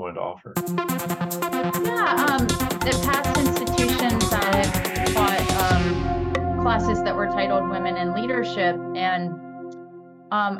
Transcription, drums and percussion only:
0.57 shaker
0.67 shaker
0.89 shaker
0.99 shaker
1.09 shaker
1.31 shaker
1.42 shaker
1.52 shaker
1.74 shaker
1.84 shaker
1.96 shaker
2.18 shaker
2.28 kick, closed hi-hat, shaker
2.38 closed hi-hat, shaker
2.49 open hi-hat
2.60 closed hi-hat, shaker
2.70 kick, closed hi-hat, shaker
2.81 closed hi-hat, high woodblock, shaker
2.92 open hi-hat
3.03 closed hi-hat, shaker
3.13 kick, closed hi-hat, shaker
3.24 closed hi-hat, shaker
3.35 open hi-hat, high woodblock
3.46 closed hi-hat, shaker
3.56 kick, closed hi-hat, shaker
3.67 closed hi-hat, shaker
3.78 open hi-hat
3.89 closed hi-hat, shaker
3.98 kick, closed hi-hat, high woodblock, shaker
4.09 closed hi-hat, shaker
4.21 open hi-hat
4.31 closed hi-hat, shaker
4.42 kick, closed hi-hat, shaker
4.53 closed hi-hat, high woodblock, shaker
4.64 open hi-hat
4.74 closed hi-hat, shaker
4.85 kick, closed hi-hat, shaker
4.95 closed hi-hat, shaker
5.06 kick, open hi-hat
5.17 closed hi-hat, high woodblock, shaker
5.28 kick, closed hi-hat, shaker
5.38 kick, closed hi-hat, shaker
5.49 kick, open hi-hat
5.59 kick, closed hi-hat, shaker
5.71 kick
6.35 cross-stick

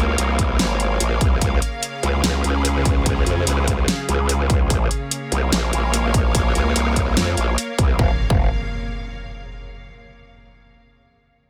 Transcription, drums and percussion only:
0.18 closed hi-hat
0.39 kick, closed hi-hat
0.59 snare, closed hi-hat
0.80 closed hi-hat
1.00 closed hi-hat
1.21 kick, closed hi-hat
1.41 kick, closed hi-hat
1.62 closed hi-hat
1.83 closed hi-hat
2.03 closed hi-hat
2.24 snare, closed hi-hat
2.44 closed hi-hat
2.65 closed hi-hat
2.85 kick, closed hi-hat
3.06 kick, closed hi-hat
3.26 closed hi-hat
3.47 closed hi-hat
3.68 kick, closed hi-hat
3.88 snare, closed hi-hat
4.09 closed hi-hat
4.29 closed hi-hat
4.50 kick, closed hi-hat
4.70 kick, closed hi-hat
4.91 closed hi-hat
5.11 closed hi-hat
5.32 closed hi-hat
5.52 snare, closed hi-hat
5.73 closed hi-hat
5.94 closed hi-hat
6.14 kick, closed hi-hat
6.35 kick, closed hi-hat
6.55 closed hi-hat
6.76 closed hi-hat
6.96 kick, closed hi-hat
7.17 snare, closed hi-hat
7.37 closed hi-hat
7.58 closed hi-hat
7.79 kick, closed hi-hat
7.99 kick
8.30 kick

